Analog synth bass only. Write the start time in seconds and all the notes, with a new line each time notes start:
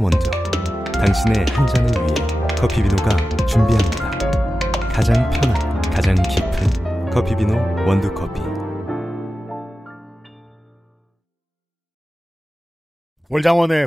0.12 F2
0.94 C2
1.75 D#2
3.31 D#2
3.39 C#2
4.20 G#1
5.02 D2
6.04 C2
6.45 A1
6.65 F2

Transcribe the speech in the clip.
원두. 당신의 한 잔을 위해 커피비노가 준비합니다. 가장 편한, 가장 깊은 커피비노 원두커피. 월장원의